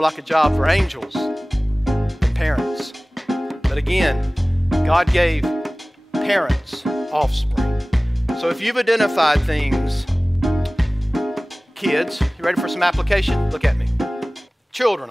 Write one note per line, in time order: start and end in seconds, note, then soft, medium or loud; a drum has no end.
0.08 closed hi-hat medium
0.31 cross-stick medium
0.43 0.76 F1 loud
0.43 0.58 C4 medium
0.43 0.66 D#4 medium
0.43 0.59 D#4 medium
0.43 0.67 F4 medium
0.43 0.67 G#4 loud
0.43 0.59 G#4 medium
0.43 closed hi-hat medium
0.66 high bongo medium
0.78 kick loud
0.78 cross-stick loud
0.78 closed hi-hat medium
0.78 high bongo medium
1.01 closed hi-hat soft
1.01 high bongo medium
1.15 1.30 C4 medium
1.15 1.38 D#4 medium
1.15 1.30 D#4 medium
1.15 1.38 F4 medium
1.15 1.30 G#4 medium
1.15 1.38 G#4 loud
1.15 closed hi-hat medium
1.15 low bongo medium
1.37 closed hi-hat medium
1.51 1.83 G#1 loud
1.51 closed hi-hat medium
1.86 2.07 G#1 loud
1.86 2.09 C4 medium
1.86 2.02 C4 medium
1.86 2.09 F4 medium
1.86 2.02 F4 loud
1.86 2.10 G#4 medium
1.86 2.02 G#4 loud
1.86 closed hi-hat medium
2.09 closed hi-hat soft
2.22 2.54 A#1 medium
2.22 kick loud
2.22 cross-stick loud
2.22 closed hi-hat medium
2.45 closed hi-hat soft
2.57 2.80 C4 medium
2.57 2.73 C4 medium
2.57 2.81 F4 medium
2.57 2.73 F4 medium
2.57 2.81 G#4 loud
2.57 2.73 G#4 loud
2.57 open hi-hat medium
2.57 low bongo medium
2.80 closed hi-hat soft
2.80 high bongo medium
2.94 closed hi-hat medium
3.17 cross-stick medium
3.28 3.44 C4 medium
3.28 3.52 C4 medium
3.28 3.52 F4 medium
3.28 3.44 F4 medium
3.28 3.52 G#4 loud
3.28 3.44 G#4 medium
3.28 closed hi-hat medium
3.50 high bongo medium
3.64 4.27 G#1 medium
3.64 kick loud
3.64 cross-stick loud
3.64 closed hi-hat medium
3.64 high bongo medium
3.86 closed hi-hat soft
3.86 high bongo medium
4.00 4.15 C4 medium
4.00 4.23 C4 loud
4.00 4.23 F4 medium
4.00 4.15 F4 medium
4.00 4.15 G#4 medium
4.00 4.24 G#4 medium
4.00 cross-stick medium
4.00 closed hi-hat medium
4.00 low bongo medium
4.23 closed hi-hat soft
4.36 4.68 F1 loud
4.36 closed hi-hat medium
4.71 4.92 F1 loud
4.71 4.86 C4 medium
4.71 4.95 D#4 medium
4.71 4.87 D#4 loud
4.71 4.95 F4 medium
4.71 4.95 G#4 loud
4.71 4.87 G#4 loud
4.71 closed hi-hat medium
4.94 closed hi-hat medium
5.07 5.39 G#1 medium
5.07 kick loud
5.07 cross-stick loud
5.07 closed hi-hat loud
5.30 closed hi-hat soft
5.43 5.58 C4 medium
5.43 5.66 D#4 medium
5.43 5.58 D#4 medium
5.43 5.66 F4 medium
5.43 5.58 G#4 medium
5.43 5.66 G#4 loud
5.43 closed hi-hat medium
5.43 low bongo medium
5.65 closed hi-hat soft
5.65 high bongo medium
5.79 closed hi-hat medium
6.14 6.29 C4 medium
6.14 6.37 D#4 medium
6.14 6.29 D#4 medium
6.14 6.37 F4 medium
6.14 6.38 G#4 loud
6.14 6.30 G#4 medium
6.14 closed hi-hat medium
6.36 high bongo medium
6.50 kick loud
6.50 cross-stick loud
6.50 closed hi-hat medium
6.50 high bongo medium
6.72 closed hi-hat soft
6.72 high bongo medium
6.85 7.00 C4 medium
6.85 7.09 D#4 medium
6.85 7.01 D#4 medium
6.85 7.09 F4 medium
6.85 7.01 G#4 medium
6.85 7.09 G#4 loud
6.85 open hi-hat medium
6.85 low bongo medium
7.08 closed hi-hat soft
7.21 7.53 G#1 loud
7.21 closed hi-hat medium
7.57 7.78 G#1 medium
7.57 7.80 C4 medium
7.57 7.72 C4 medium
7.57 7.80 F4 medium
7.57 7.72 F4 medium
7.57 7.80 G#4 loud
7.57 7.73 G#4 medium
7.57 closed hi-hat medium
7.80 closed hi-hat medium
7.93 8.24 A#1 medium
7.93 kick loud
7.93 cross-stick loud
7.93 closed hi-hat medium
8.16 closed hi-hat soft
8.28 8.51 C4 medium
8.28 8.44 C4 medium
8.28 8.52 F4 medium
8.28 8.44 F4 medium
8.28 8.44 G#4 medium
8.28 8.52 G#4 medium
8.28 open hi-hat medium
8.28 low bongo medium
8.51 closed hi-hat soft
8.51 high bongo medium
8.65 closed hi-hat medium
9.00 9.15 C4 medium
9.00 9.23 C4 medium
9.00 9.15 F4 medium
9.00 9.23 F4 medium
9.00 9.15 G#4 medium
9.00 9.24 G#4 medium
9.00 closed hi-hat medium
9.23 high bongo medium
9.35 9.98 G#1 medium
9.35 kick loud
9.35 cross-stick loud
9.35 closed hi-hat medium
9.35 high bongo medium
9.57 closed hi-hat soft
9.57 high bongo medium
9.71 9.86 C4 medium
9.71 9.95 C4 medium
9.71 9.86 F4 medium
9.71 9.95 F4 medium
9.71 9.87 G#4 medium
9.71 9.95 G#4 medium
9.71 cross-stick medium
9.71 closed hi-hat medium
9.71 low bongo medium
9.93 closed hi-hat soft
10.07 10.39 F1 loud
10.07 closed hi-hat medium
10.42 10.63 F1 loud
10.42 10.58 C4 medium
10.42 10.66 D#4 medium
10.42 10.58 D#4 loud
10.42 10.66 F4 medium
10.42 10.58 G#4 medium
10.42 10.66 G#4 loud
10.42 closed hi-hat medium
10.66 closed hi-hat soft
10.79 11.10 G#1 medium
10.79 kick loud
10.79 cross-stick loud
10.79 closed hi-hat medium
11.01 closed hi-hat medium
11.14 11.29 C4 medium
11.14 11.37 D#4 medium
11.14 11.29 D#4 medium
11.14 11.37 F4 medium
11.14 11.30 G#4 medium
11.14 11.38 G#4 loud
11.14 closed hi-hat medium
11.14 low bongo medium
11.36 closed hi-hat soft
11.36 high bongo medium
11.50 closed hi-hat medium
11.85 12.00 C4 medium
11.85 12.08 D#4 medium
11.85 12.01 D#4 medium
11.85 12.09 F4 medium
11.85 12.01 G#4 medium
11.85 12.09 G#4 medium
11.85 closed hi-hat medium
12.08 high bongo medium
12.21 kick loud
12.21 cross-stick loud
12.21 closed hi-hat medium
12.21 high bongo medium
12.44 closed hi-hat soft
12.44 high bongo medium
12.57 12.72 C4 medium
12.57 12.80 D#4 medium
12.57 12.72 D#4 medium
12.57 12.80 F4 medium
12.57 12.80 G#4 loud
12.57 12.72 G#4 medium
12.57 closed hi-hat medium
12.57 low bongo medium
12.79 closed hi-hat soft
12.93 13.24 G#1 loud
12.93 closed hi-hat medium
13.28 13.48 G#1 medium
13.28 13.43 C4 medium
13.28 13.51 C4 medium
13.28 13.43 F4 medium
13.28 13.51 F4 medium
13.28 13.43 G#4 medium
13.28 13.52 G#4 loud
13.28 closed hi-hat medium
13.51 closed hi-hat medium
13.64 13.95 A#1 medium
13.64 kick loud
13.64 cross-stick loud
13.64 closed hi-hat medium
13.86 closed hi-hat soft
14.00 14.15 C4 medium
14.00 14.23 C4 medium
14.00 14.15 F4 medium
14.00 14.23 F4 medium
14.00 14.23 G#4 loud
14.00 14.15 G#4 medium
14.00 closed hi-hat medium
14.00 low bongo medium
14.22 closed hi-hat soft
14.22 high bongo medium
14.36 closed hi-hat medium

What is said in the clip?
like a job for angels than parents. But again, God gave parents offspring. So if you've identified things, kids, you ready for some application? Look at me. Children,